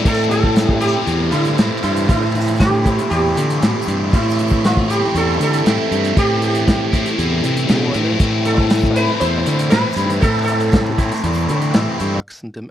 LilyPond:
<<
  \new Staff \with { instrumentName = "Sitar" } { \time 4/4 \key a \minor \tempo 4 = 118 a'8 a'4 g'4 e'4 e'8 | e'4 g'4 g'4. r8 | e'4 f'8 g'8 a'8 a'4. | g'8 g'2 r4. |
r8 a'4 b'8 c''4 b'4 | a'8 a'2. r8 | }
  \new Staff \with { instrumentName = "Overdriven electric guitar" } { \time 4/4 \key a \minor <a, e a c' e'>4. <a c' e'>8 <a, e a c' e'>8 <a c' e'>8 <e a c' e'>8 <a c' e'>8 | <a, e a c' e'>4. <a c' e'>8 <a, e a c' e'>8 <a c' e'>8 <e a c' e'>8 <a c' e'>8 | <a, e a c' e'>4. <a c' e'>8 <a, e a c' e'>8 <a c' e'>8 <e a c' e'>8 <a c' e'>8 | <a, e a c' e'>4. <a c' e'>8 <a, e a c' e'>8 <a c' e'>8 <e a c' e'>8 <a c' e'>8 |
<a, e a c' e'>4. <a c' e'>8 <a, e a c' e'>8 <a c' e'>8 <e a c' e'>8 <a c' e'>8 | <a, e a c' e'>4. <a c' e'>8 <a, e a c' e'>8 <a c' e'>8 <e a c' e'>8 <a c' e'>8 | }
  \new Staff \with { instrumentName = "Fingered electric bass" } { \clef bass \time 4/4 \key a \minor a,2 e,8 d8 a,16 r16 g,8 | a,2 e,8 d8 a,16 r16 g,8 | a,2 e,8 d8 a,16 r16 g,8 | a,2 e,8 c8 b,8 a,8 |
a,2 e,8 d8 a,16 r16 g,8 | a,2 e,8 d8 a,16 r16 g,8 | }
  \new DrumStaff \with { instrumentName = "Drums" } \drummode { \time 4/4 <hh bd>8 hh16 bd16 <hh sn>16 bd16 hh8 hh8 hh16 hh16 <hh sn>8 hh16 hh16 | <hh bd>8 hh16 hh16 <hh bd sn>8 <hh bd>16 hh16 hh8 hh16 hh16 <hh sn>8 hh8 | <hh bd>8 hh16 bd16 <hh sn>16 bd16 hh16 sn16 hh8 hh16 hh16 <hh sn>8 hh16 hh16 | <hh bd>8 hh16 hh16 <hh bd sn>8 <hh bd>16 hh16 hh8 hh16 hh16 <hh sn>8 hh8 |
<hh bd>8 hh16 bd16 <hh sn>16 bd16 hh8 hh8 hh16 hh16 <hh sn>8 hh16 hh16 | <hh bd>8 hh16 hh16 <hh bd sn>8 <hh bd>16 hh16 hh8 hh16 hh16 <hh sn>8 hh8 | }
>>